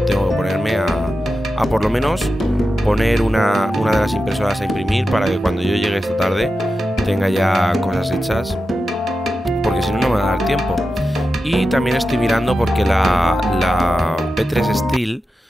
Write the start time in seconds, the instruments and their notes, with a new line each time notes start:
Already playing: upright bass A#1, grand piano F3 F4 A4, vibraphone C5
0.11 high bongo, high conga, high timbale, low timbale, claves
0.30 upright bass F2, grand piano D3 D4 D5, vibraphone E5, high bongo, high conga
0.50 grand piano D3 D4, high bongo, high conga, high timbale
0.69 grand piano F3 F4 A4, vibraphone D5, high bongo, high conga, high timbale
0.87 upright bass A1, vibraphone E5, high bongo, low bongo, high conga, high timbale, low timbale, claves
1.07 grand piano D#3 D#4 G4, vibraphone D#5, high bongo, high conga
1.26 grand piano C3 C4 C5, high bongo, high conga, high timbale
1.45 high conga, high timbale, claves
1.64 grand piano D#3 D#4 G4, high bongo, high conga, low timbale
1.83 upright bass G#1, high bongo, high timbale
2.02 grand piano C3 C4 C5, high bongo, high conga, high timbale
2.21 upright bass G#1, grand piano D#3 D#4 F#4, high bongo, high conga, high timbale, claves
2.40 upright bass G1, low bongo, high conga, low timbale
2.59 grand piano A#2 A#3 A#4, low bongo, high conga
2.78 high bongo, high conga, high timbale, claves
2.98 grand piano D3 D4 F4, high conga, high timbale
3.16 high bongo, high conga, high timbale, low timbale, claves
3.35 upright bass G2, grand piano A#2 A#3 A#4, vibraphone F5, high bongo, high conga
3.54 grand piano A#2 A#3 A#4, vibraphone G5, high bongo, high conga, high timbale
3.74 grand piano D3 D4 F4, vibraphone A5, high bongo, high conga, high timbale
3.92 upright bass C2, high bongo, low bongo, high conga, high timbale, low timbale, claves
4.12 grand piano E3 E4 G4, vibraphone F5, high bongo, high conga
4.30 grand piano C3 C4 C5, vibraphone E5, high bongo, high conga, high timbale
4.50 vibraphone G5, high conga, high timbale, claves
4.69 grand piano E3 E4 G4, high bongo, high conga, low timbale
4.88 upright bass G2, high bongo, high conga, high timbale
5.07 grand piano C3 C4 C5, high bongo, high conga, high timbale
5.26 grand piano E3 E4 G4, high bongo, high conga, high timbale, claves
5.45 upright bass F2, high bongo, low bongo, high conga, low timbale
5.64 grand piano F3 F4 F5, high bongo, high conga
5.83 high bongo, high conga, high timbale, claves
6.03 grand piano A3 A4 C5, vibraphone C5, high conga, high timbale
6.22 high bongo, high conga, high timbale, low timbale, claves
6.40 upright bass A2, grand piano F3 F4 F5, vibraphone E5, high bongo, high conga
6.60 grand piano F3 F4 F5, high bongo, high conga, high timbale
6.79 grand piano A3 A4 C5, high bongo, high conga, high timbale
6.97 upright bass G2, high bongo, low bongo, high conga, high timbale, low timbale, claves
7.16 grand piano A#3 A#4 D5, high bongo, high conga
7.36 grand piano F3 F4 F5, vibraphone D5, high bongo, high timbale
7.55 vibraphone F5, high conga, high timbale, claves
7.74 grand piano A#3 A#4 D5, high bongo, high conga, high timbale
7.93 upright bass C2, vibraphone E5, high bongo, high conga, high timbale
8.12 grand piano E3 E4 E5, high bongo, high conga, high timbale
8.31 upright bass E2, grand piano G3 G4 A#4, high bongo, high conga, claves
8.49 upright bass F2, high bongo, low bongo, high conga
8.69 grand piano F3 F4 F5, high bongo, high conga, low timbale
8.88 trombone A3, vibraphone F5, high bongo, high conga, high timbale, claves
9.07 grand piano C4 C5 C6, high conga, high timbale
9.26 high bongo, high conga, high timbale, low timbale, claves
9.45 upright bass C2, grand piano F3 F4 F5, high bongo, high conga
9.64 trombone C4, vibraphone G5, high bongo, high conga, high timbale
9.83 grand piano A3 A4 A5, high conga, high timbale
10.02 upright bass A1, high bongo, low bongo, high conga, high timbale, low timbale, claves
10.20 trombone C4, grand piano D#4 D#5 D#6, vibraphone A5, high bongo
10.39 grand piano G3 G4 G5, trombone A3, vibraphone F5, high bongo, high conga, high timbale
10.59 high conga, high timbale, claves
10.77 trombone G3, grand piano C4 C5 C6, vibraphone D#5, high bongo, high conga, low timbale
10.97 upright bass D2, high bongo, high conga, high timbale
11.15 grand piano C4 C5 C6, high bongo, high conga, high timbale
11.34 upright bass A1, high bongo, high conga, high timbale, claves
11.53 upright bass G1, grand piano F#3 F#4 F#5, high bongo, low bongo, high conga, low timbale
11.72 grand piano A#3 A#4 A#5, high bongo, high conga
11.91 trombone A3, vibraphone F5, high bongo, high conga, high timbale, claves
12.10 grand piano D4 D5 D6, high conga, high timbale
12.29 high bongo, high conga, high timbale, low timbale, claves
12.47 upright bass D2, grand piano G3 G4 G5, high bongo, high conga
12.67 trombone A#3, vibraphone G5, high bongo, high conga, high timbale
12.85 grand piano A#3 A#4 A#5, high bongo, high conga, high timbale
13.05 upright bass G#1, high bongo, low bongo, high conga, high timbale, low timbale, claves
13.23 trombone C4, grand piano D#4 D#5 D#6, vibraphone A5, high bongo
13.42 grand piano G#3 G#4 G#5, trombone C4, vibraphone F#5, high bongo, high conga, high timbale
13.61 high conga, high timbale, claves
13.80 trombone F#3, grand piano C4 C5 C6, vibraphone D#5, high bongo, high conga, low timbale
13.99 upright bass D#2, high bongo, high conga, high timbale
14.17 grand piano D#4 D#5 D#6, high bongo, high conga, high timbale
14.37 upright bass D2, high bongo, high conga, high timbale, claves
14.56 upright bass C#2, grand piano G#3 G#4 G#5, trombone D#4, vibraphone A#5, high bongo, low bongo, low timbale
14.75 grand piano C4 C5 C6, high bongo, high conga